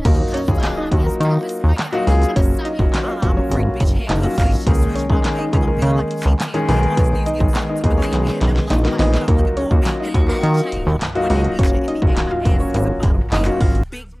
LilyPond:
<<
  \new Staff \with { instrumentName = "Synth pluck" } { \time 4/4 \key ees \minor \tempo 4 = 104 <bes bes'>8 <des' des''>8 r16 <ees' ees''>16 r16 <bes bes'>8. r4. | <des' des''>8 <ees' ees''>8 r16 <f' f''>16 r16 <des' des''>8. r8 <ees' ees''>16 r16 <f' f''>16 r16 | <bes bes'>8 <des' des''>8 r16 <ees' ees''>16 r16 <bes bes'>8. r4. | <ces' ces''>8 <ees' ees''>8 r16 <ees' ees''>16 r16 <des' des''>8. r8 <ees' ees''>16 r16 <ees' ees''>16 r16 |
<bes bes'>8 <des' des''>8 r16 <ees' ees''>16 r16 <bes bes'>8. r4. | <des' des''>8 <ees' ees''>8 r16 <f' f''>16 r16 <des' des''>8. r8 <ees' ees''>16 r16 <f' f''>16 r16 | }
  \new Staff \with { instrumentName = "Grand piano" } { \time 4/4 \key ees \minor <ges bes ees' f' ges'>8 r16 <ges bes ees' f' aes'>8 r16 <ges bes ees' f' ges'>4~ <ges bes ees' f' ges'>16 r8 <ges bes ees' f' ges'>16 <ges bes ees' f' aes'>8 | <ges bes des' f' ges'>8 r16 <ges bes des' f' ges'>8 r16 <ges bes des' f' ges'>4~ <ges bes des' f' ges'>16 r8 <ges bes des' f' ges'>16 <ges bes des' ges'>8 | <ees aes des' ees' aes'>8 r16 <ees aes des' ees' aes'>8 r16 <ees aes des' ees' aes'>4~ <ees aes des' ees' aes'>16 r8 <ees aes des' ees' aes'>16 <ees aes ces' ees' aes'>8~ | <ees aes ces' ees' aes'>8 r16 <ees aes ces' ees' aes'>8 r16 <ees aes ces' ees' aes'>4~ <ees aes ces' ees' aes'>16 r8 <ees aes ces' ees' ges'>16 <ees aes ces' ees' aes'>8 |
<ges bes ees' f' ges'>8 r16 <ges bes ees' f' ges'>8 r16 <ges bes ees' f' ges'>4~ <ges bes ees' f' ges'>16 r8 <ges bes ees' f' ges'>16 <ges bes ees' f' ges'>8 | <ges bes des' f' ges'>8 r16 <ges bes des' f' ges'>8 r16 <ges bes des' f' ges'>4~ <ges bes des' f' ges'>16 r8 <ges bes des' f' ges'>16 <ges bes des' f' ges'>8 | }
  \new Staff \with { instrumentName = "Analog synth bass" } { \clef bass \time 4/4 \key ees \minor ees,8 r16 ees,16 r8 ees,8 ees8 r16 ees,16 r8 des,8 | ges,,8 r16 ges,,16 r8 f,,8 aes,,8 ges,,8 ges,,8 aes,,8 | des,8 r16 des,16 r8 des,8 des8 r16 des,16 r8 ces,8 | ces,8 r16 ces,16 r8 ees,8 ces,8 ces,8 bes,,8 bes,,8 |
ees,8 r16 ees,16 r8 ees,8 ees8 r16 ees,16 r8 des,8 | ges,,8 r16 ges,,16 r8 f,,8 aes,,8 ges,,8 ges,,8 aes,,8 | }
  \new DrumStaff \with { instrumentName = "Drums" } \drummode { \time 4/4 <cymc hh bd>8 hh16 bd16 <hc hh sn>8 <hh bd>8 hh8 hh8 <hc hh sn>16 hh16 hho16 hh16 | <hh bd>8 hh16 bd16 <hc hh sn>8 <hh bd>8 hh8 <hh bd>8 <hc hh sn>16 hh16 <hho bd>16 hh16 | <hh bd>8 hh16 bd16 <hc hh sn>8 <hh bd>8 hh8 hh8 <hc hh sn>16 hh16 hho16 hh16 | <hh bd>8 hh16 bd16 <hc hh sn>8 <hh bd>8 <hh sn>16 sn16 <hh sn>16 sn16 <hh sn>16 <hh sn>16 <hho sn>16 <hh sn>16 |
<hh bd>8 hh16 bd16 <hc hh sn>8 <hh bd>8 hh8 hh8 <hc hh sn>16 hh16 hho16 hh16 | <hh bd>8 hh16 bd16 <hc hh sn>8 <hh bd>8 hh8 <hh bd>8 <hc hh sn>16 hh16 <hho bd>16 hh16 | }
>>